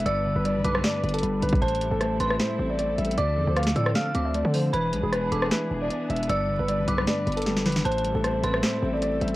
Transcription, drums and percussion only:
0.06 closed hi-hat medium
0.45 closed hi-hat medium
0.64 closed hi-hat medium
0.75 cross-stick medium
0.84 snare loud
0.84 closed hi-hat medium
1.03 closed hi-hat soft
1.09 closed hi-hat medium
1.14 closed hi-hat medium
1.18 closed hi-hat medium
1.23 closed hi-hat medium
1.42 closed hi-hat medium
1.42 open hi-hat medium
1.49 kick loud
1.49 closed hi-hat medium
1.55 closed hi-hat medium
1.62 closed hi-hat medium
1.68 closed hi-hat medium
1.75 closed hi-hat soft
1.81 closed hi-hat medium
2.01 cross-stick medium
2.01 closed hi-hat medium
2.20 closed hi-hat medium
2.31 cross-stick medium
2.40 snare loud
2.40 closed hi-hat medium
2.79 closed hi-hat medium
2.98 closed hi-hat soft
3.05 closed hi-hat medium
3.11 closed hi-hat medium
3.18 closed hi-hat medium
3.57 cross-stick medium
3.57 closed hi-hat medium
3.63 snare medium
3.63 closed hi-hat medium
3.70 closed hi-hat medium
3.76 closed hi-hat medium
3.86 cross-stick medium
3.95 snare loud
3.95 closed hi-hat medium
4.15 closed hi-hat medium
4.35 closed hi-hat medium
4.54 open hi-hat medium
4.73 closed hi-hat medium
4.93 closed hi-hat medium
5.12 cross-stick medium
5.12 closed hi-hat medium
5.32 closed hi-hat medium
5.42 cross-stick medium
5.51 snare loud
5.51 closed hi-hat medium
5.90 closed hi-hat medium
6.10 closed hi-hat soft
6.16 closed hi-hat medium
6.23 closed hi-hat medium
6.29 closed hi-hat medium
6.68 closed hi-hat medium
6.88 closed hi-hat medium
6.98 cross-stick medium
7.07 snare loud
7.07 closed hi-hat medium
7.27 closed hi-hat soft
7.32 closed hi-hat medium
7.37 closed hi-hat medium
7.42 closed hi-hat medium
7.46 snare medium
7.46 closed hi-hat medium
7.57 snare medium
7.66 snare loud
7.66 closed hi-hat medium
7.66 open hi-hat medium
7.72 snare medium
7.72 closed hi-hat medium
7.79 closed hi-hat medium
7.85 closed hi-hat medium
7.92 closed hi-hat medium
7.98 closed hi-hat soft
8.05 closed hi-hat medium
8.24 cross-stick medium
8.24 closed hi-hat medium
8.44 closed hi-hat medium
8.54 cross-stick medium
8.63 snare loud
8.63 closed hi-hat medium
9.02 closed hi-hat medium
9.21 closed hi-hat soft
9.28 closed hi-hat medium

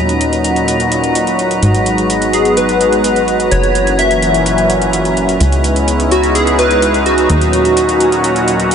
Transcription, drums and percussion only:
0.09 closed hi-hat soft
0.21 closed hi-hat medium
0.33 closed hi-hat soft
0.44 closed hi-hat medium
0.56 closed hi-hat soft
0.68 closed hi-hat medium
0.80 closed hi-hat soft
0.92 closed hi-hat medium
1.04 closed hi-hat soft
1.15 closed hi-hat medium
1.27 closed hi-hat soft
1.39 closed hi-hat soft
1.51 closed hi-hat soft
1.63 closed hi-hat medium
1.75 closed hi-hat soft
1.86 closed hi-hat medium
1.98 closed hi-hat soft
2.10 closed hi-hat medium
2.22 closed hi-hat soft
2.33 closed hi-hat medium
2.45 closed hi-hat soft
2.57 closed hi-hat medium
2.69 closed hi-hat soft
2.81 closed hi-hat medium
2.92 closed hi-hat soft
3.04 closed hi-hat medium
3.16 closed hi-hat soft
3.28 closed hi-hat soft
3.40 closed hi-hat soft
3.51 closed hi-hat medium
3.63 closed hi-hat soft
3.75 closed hi-hat medium
3.87 closed hi-hat soft
3.99 closed hi-hat medium
4.11 closed hi-hat soft
4.22 closed hi-hat medium
4.34 closed hi-hat soft
4.46 closed hi-hat medium
4.58 closed hi-hat soft
4.70 closed hi-hat medium
4.82 closed hi-hat soft
4.93 closed hi-hat medium
5.05 closed hi-hat soft
5.17 closed hi-hat soft
5.29 closed hi-hat soft
5.40 closed hi-hat medium
5.52 closed hi-hat soft
5.64 closed hi-hat medium
5.76 closed hi-hat soft
5.88 closed hi-hat medium
6.00 closed hi-hat soft
6.11 closed hi-hat medium
6.23 closed hi-hat soft
6.35 closed hi-hat medium
6.47 closed hi-hat soft
6.59 closed hi-hat medium
6.71 closed hi-hat soft
6.82 closed hi-hat medium
6.94 closed hi-hat soft
7.06 closed hi-hat soft
7.18 closed hi-hat soft
7.30 closed hi-hat medium
7.41 closed hi-hat soft
7.53 closed hi-hat medium
7.65 closed hi-hat soft
7.77 closed hi-hat medium
7.89 closed hi-hat soft
8.00 closed hi-hat medium
8.12 closed hi-hat soft
8.24 closed hi-hat medium
8.36 closed hi-hat soft
8.48 closed hi-hat medium
8.60 closed hi-hat soft

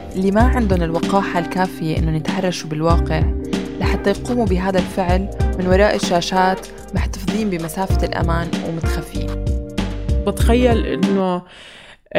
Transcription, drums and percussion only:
0.40 kick loud
0.40 closed hi-hat medium
0.60 snare soft
0.71 kick loud
1.03 snare loud
1.03 closed hi-hat medium
1.65 closed hi-hat medium
1.97 kick medium
1.97 closed hi-hat soft
2.28 snare loud
2.28 closed hi-hat medium
2.59 closed hi-hat medium
2.90 kick loud
2.90 closed hi-hat medium
3.21 kick loud
3.53 snare loud
3.53 closed hi-hat medium
3.83 kick medium
4.15 closed hi-hat medium
4.47 kick medium
4.47 closed hi-hat medium
4.78 snare loud
4.78 closed hi-hat medium
5.09 kick loud
5.09 closed hi-hat medium
5.40 kick loud
5.40 closed hi-hat medium
5.60 snare soft
5.71 kick loud
6.03 snare loud
6.03 closed hi-hat medium
6.65 closed hi-hat medium
6.97 kick medium
6.97 closed hi-hat soft
7.28 snare loud
7.28 closed hi-hat medium
7.59 closed hi-hat medium
7.90 kick loud
7.90 closed hi-hat medium
8.21 kick loud
8.41 snare soft
8.53 snare loud
8.53 closed hi-hat medium
8.84 kick medium
9.15 closed hi-hat medium
9.47 kick medium
9.47 closed hi-hat soft
9.78 snare loud
9.78 closed hi-hat medium
10.09 kick loud
10.09 closed hi-hat medium
10.40 kick loud
10.40 closed hi-hat medium
10.60 snare soft
10.71 kick loud
10.71 shaker medium
11.03 snare loud
11.03 closed hi-hat medium

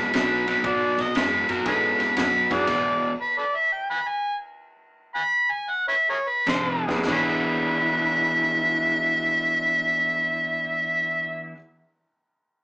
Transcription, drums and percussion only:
0.14 snare loud
0.14 ride medium
0.48 snare soft
0.48 ride medium
0.64 kick loud
0.64 ride medium
0.98 snare soft
0.98 ride medium
1.15 snare loud
1.15 ride medium
1.49 snare soft
1.49 ride medium
1.66 kick loud
1.66 snare soft
1.66 ride medium
2.00 snare soft
2.00 ride medium
2.17 snare loud
2.17 ride medium
2.51 kick medium
2.51 snare soft
2.51 ride medium
2.67 kick loud
2.67 snare soft
2.67 crash medium
2.67 ride medium
6.47 kick medium
6.47 snare loud
6.47 ride medium
6.89 snare medium
7.03 snare medium
7.09 kick loud
7.09 crash medium

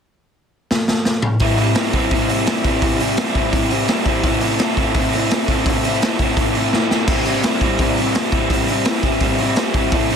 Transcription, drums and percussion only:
0.71 snare medium
0.88 snare medium
1.05 snare medium
1.22 mid tom loud
1.40 kick loud
1.40 open hi-hat medium
1.58 open hi-hat medium
1.75 snare loud
1.75 open hi-hat medium
1.93 kick medium
1.93 open hi-hat medium
2.11 kick loud
2.11 open hi-hat medium
2.29 open hi-hat medium
2.47 snare loud
2.47 open hi-hat medium
2.64 kick medium
2.64 open hi-hat medium
2.82 kick loud
2.82 open hi-hat medium
3.00 open hi-hat medium
3.17 snare loud
3.17 open hi-hat medium
3.35 kick medium
3.35 open hi-hat medium
3.53 kick loud
3.53 open hi-hat medium
3.71 open hi-hat medium
3.88 snare loud
3.88 open hi-hat medium
4.05 kick medium
4.05 open hi-hat medium
4.24 kick loud
4.24 open hi-hat medium
4.41 open hi-hat medium
4.59 snare loud
4.59 open hi-hat medium
4.77 kick medium
4.77 open hi-hat medium
4.94 kick loud
4.94 open hi-hat medium
5.13 open hi-hat medium
5.31 snare loud
5.31 open hi-hat medium
5.48 kick medium
5.48 open hi-hat medium
5.66 kick loud
5.66 open hi-hat medium
5.84 open hi-hat medium
6.02 snare loud
6.02 open hi-hat medium
6.19 kick medium
6.19 open hi-hat medium
6.37 kick loud
6.37 open hi-hat medium
6.55 open hi-hat soft
6.73 snare medium
6.91 snare medium
7.08 kick loud
7.08 open hi-hat medium
7.08 crash medium
7.25 open hi-hat medium
7.43 snare loud
7.43 open hi-hat medium
7.61 kick medium
7.61 open hi-hat medium
7.79 kick loud
7.79 open hi-hat medium
7.97 open hi-hat medium
8.15 snare loud
8.15 open hi-hat medium
8.32 kick medium
8.32 open hi-hat medium
8.50 kick loud
8.50 open hi-hat medium
8.68 open hi-hat medium
8.85 snare loud
8.85 open hi-hat medium
9.03 kick medium
9.03 open hi-hat medium
9.20 kick loud
9.20 open hi-hat medium
9.38 open hi-hat medium
9.56 snare loud
9.56 open hi-hat medium
9.74 kick medium
9.74 open hi-hat medium
9.92 kick loud
9.92 open hi-hat medium
10.10 open hi-hat medium

